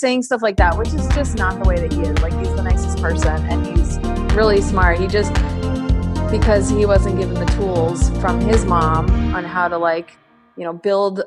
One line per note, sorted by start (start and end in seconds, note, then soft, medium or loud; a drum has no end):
0.58 0.82 D#1 loud
0.58 0.65 D#3 medium
0.58 1.61 F3 medium
0.58 1.61 A#3 medium
0.58 1.61 D#4 medium
0.58 0.83 D#4 medium
0.58 1.61 G4 medium
0.58 4.79 A#4 medium
0.58 9.04 F5 medium
0.58 4.79 G5 medium
0.58 4.79 D#6 medium
0.58 kick loud
0.58 closed hi-hat medium
0.71 0.84 D#3 medium
0.71 closed hi-hat medium
0.85 1.08 D#1 medium
0.85 0.96 A#3 medium
0.85 closed hi-hat loud
0.98 1.05 G3 medium
0.98 1.23 C4 medium
0.98 closed hi-hat medium
1.10 1.34 D#1 medium
1.10 1.18 D#3 medium
1.10 kick medium
1.10 clap loud
1.10 closed hi-hat medium
1.25 1.37 D#3 medium
1.25 closed hi-hat medium
1.37 1.50 D#1 medium
1.37 1.71 A#3 medium
1.37 1.50 A#3 medium
1.37 closed hi-hat loud
1.51 1.58 G3 medium
1.51 closed hi-hat medium
1.64 1.88 D#1 medium
1.64 1.71 D#3 medium
1.64 2.67 F3 medium
1.64 2.67 A#3 medium
1.64 2.67 D#4 medium
1.64 2.67 G4 medium
1.64 kick loud
1.64 closed hi-hat medium
1.77 1.90 D#3 medium
1.77 closed hi-hat soft
1.91 2.03 D#1 loud
1.91 2.03 A#3 medium
1.91 2.16 D4 medium
1.91 closed hi-hat medium
2.04 2.16 D#1 medium
2.04 2.11 G3 medium
2.04 closed hi-hat medium
2.17 2.41 D#1 loud
2.17 2.25 D#3 medium
2.17 kick loud
2.17 clap loud
2.17 closed hi-hat medium
2.31 2.43 D#3 medium
2.31 2.55 A#3 medium
2.31 closed hi-hat medium
2.44 2.68 D#1 loud
2.44 2.56 A#3 medium
2.44 closed hi-hat loud
2.57 2.64 G3 medium
2.57 closed hi-hat medium
2.70 2.94 D#1 loud
2.70 2.78 D#3 medium
2.70 4.00 D#3 medium
2.70 4.00 F3 medium
2.70 4.00 A#3 medium
2.70 4.00 G4 loud
2.70 2.95 G4 loud
2.70 kick loud
2.70 closed hi-hat medium
2.83 2.96 D#3 medium
2.83 closed hi-hat medium
2.97 3.21 D#1 medium
2.97 3.09 A#3 medium
2.97 closed hi-hat medium
3.10 3.17 G3 medium
3.10 3.35 D#4 loud
3.10 closed hi-hat medium
3.23 3.47 D#1 medium
3.23 3.31 D#3 medium
3.23 kick loud
3.23 clap loud
3.23 closed hi-hat medium
3.37 3.49 D#3 medium
3.37 closed hi-hat medium
3.50 3.62 D#1 medium
3.50 3.62 A#3 medium
3.50 3.83 D4 medium
3.50 closed hi-hat medium
3.63 3.71 G3 medium
3.63 closed hi-hat medium
3.76 4.00 D#1 medium
3.76 3.84 D#3 medium
3.76 kick loud
3.76 closed hi-hat medium
3.90 4.03 D#3 medium
3.90 closed hi-hat medium
4.03 4.15 D#1 medium
4.03 4.27 F3 medium
4.03 4.15 A#3 medium
4.03 4.27 A#3 medium
4.03 4.27 D#4 medium
4.03 4.28 F4 medium
4.03 4.27 G4 loud
4.03 closed hi-hat medium
4.16 4.28 D#1 medium
4.16 4.24 G3 medium
4.16 closed hi-hat medium
4.30 4.54 D#1 loud
4.30 4.37 D#3 medium
4.30 4.80 F3 medium
4.30 4.80 A#3 medium
4.30 4.80 D#4 medium
4.30 4.80 G4 loud
4.30 kick medium
4.30 clap loud
4.30 closed hi-hat medium
4.43 4.56 D#3 medium
4.43 4.68 D4 medium
4.43 closed hi-hat medium
4.56 4.80 D#1 loud
4.56 4.68 A#3 medium
4.56 closed hi-hat medium
4.69 4.77 G3 medium
4.69 closed hi-hat soft
4.82 5.06 F1 loud
4.82 5.86 F3 medium
4.82 4.90 F3 medium
4.82 5.86 A3 medium
4.82 5.86 C4 medium
4.82 5.08 F4 loud
4.82 5.86 A4 medium
4.82 6.93 A4 medium
4.82 6.93 C5 medium
4.82 6.93 C6 medium
4.82 kick loud
4.82 closed hi-hat medium
4.96 5.09 F3 medium
4.96 closed hi-hat soft
5.09 5.33 F1 medium
5.09 5.21 C4 medium
5.09 closed hi-hat medium
5.22 5.30 A3 medium
5.22 5.47 D4 loud
5.22 closed hi-hat soft
5.36 5.60 F1 medium
5.36 5.43 F3 medium
5.36 kick loud
5.36 clap loud
5.36 closed hi-hat medium
5.49 5.62 F3 medium
5.49 closed hi-hat soft
5.62 5.74 F1 loud
5.62 5.95 C4 medium
5.62 5.74 C4 medium
5.62 closed hi-hat medium
5.75 5.83 A3 medium
5.75 closed hi-hat medium
5.89 6.13 F1 medium
5.89 6.92 F3 medium
5.89 5.96 F3 medium
5.89 6.92 A3 medium
5.89 6.92 C4 medium
5.89 6.92 A4 medium
5.89 kick loud
5.89 closed hi-hat medium
6.02 6.15 F3 medium
6.02 closed hi-hat medium
6.16 6.28 F1 loud
6.16 6.28 C4 medium
6.16 6.40 D#4 loud
6.16 closed hi-hat medium
6.29 6.41 F1 loud
6.29 6.36 A3 medium
6.29 closed hi-hat medium
6.42 6.66 F1 loud
6.42 6.49 F3 medium
6.42 kick loud
6.42 clap loud
6.42 closed hi-hat medium
6.55 6.68 F3 medium
6.55 6.80 C4 medium
6.55 closed hi-hat medium
6.69 6.93 F1 loud
6.69 6.81 C4 medium
6.69 closed hi-hat medium
6.82 6.89 A3 medium
6.82 closed hi-hat medium
6.95 7.19 A#1 loud
6.95 7.02 A#2 medium
6.95 8.25 F3 medium
6.95 8.25 A#3 medium
6.95 8.25 D4 medium
6.95 7.20 F4 loud
6.95 8.25 A#4 loud
6.95 9.06 A#4 medium
6.95 9.06 D5 medium
6.95 9.06 D6 medium
6.95 kick loud
6.95 closed hi-hat medium
7.08 7.21 A#2 medium
7.08 closed hi-hat medium
7.22 7.46 A#1 medium
7.22 7.34 F3 medium
7.22 closed hi-hat medium
7.35 7.42 D3 medium
7.35 7.60 D4 loud
7.35 closed hi-hat medium
7.48 7.72 A#1 medium
7.48 7.56 A#2 medium
7.48 kick loud
7.48 clap loud
7.48 closed hi-hat medium
7.61 7.74 A#2 medium
7.61 closed hi-hat soft
7.75 7.87 A#1 loud
7.75 7.87 F3 medium
7.75 8.08 C4 medium
7.75 closed hi-hat loud
7.88 7.95 D3 medium
7.88 closed hi-hat soft
8.01 8.25 A#1 medium
8.01 8.09 A#2 medium
8.01 kick loud
8.01 closed hi-hat medium
8.15 8.27 A#2 medium
8.15 closed hi-hat medium
8.28 8.40 A#1 loud
8.28 8.51 F3 loud
8.28 8.40 F3 medium
8.28 8.51 A#3 medium
8.28 8.53 A#3 medium
8.28 8.51 D4 medium
8.28 8.51 A#4 loud
8.28 closed hi-hat medium
8.41 8.53 A#1 loud
8.41 8.48 D3 medium
8.41 closed hi-hat medium
8.54 8.78 A#1 loud
8.54 8.62 A#2 medium
8.54 9.04 F3 medium
8.54 9.04 A#3 medium
8.54 9.04 D4 medium
8.54 9.04 A#4 loud
8.54 kick loud
8.54 clap loud
8.54 closed hi-hat medium
8.68 8.80 A#2 medium
8.68 8.92 A#3 medium
8.68 closed hi-hat medium
8.81 9.05 A#1 loud
8.81 8.93 F3 medium
8.81 closed hi-hat medium
8.94 9.02 D3 medium
8.94 closed hi-hat medium
9.08 9.33 D#1 loud
9.08 9.32 D#3 medium
9.08 9.27 F3 medium
9.08 9.27 A#3 medium
9.08 9.27 D#4 medium
9.08 9.32 D#4 medium
9.08 9.27 G4 medium
9.08 9.32 D#5 medium
9.08 9.32 F5 medium
9.08 9.32 G5 medium
9.08 9.32 A#5 medium
9.08 kick loud
9.08 crash medium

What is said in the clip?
saying stuff like that which is just not the way that he is. Like he's the nicest person and he's really smart he just because he wasn't given the tools from his mom on how to like you know build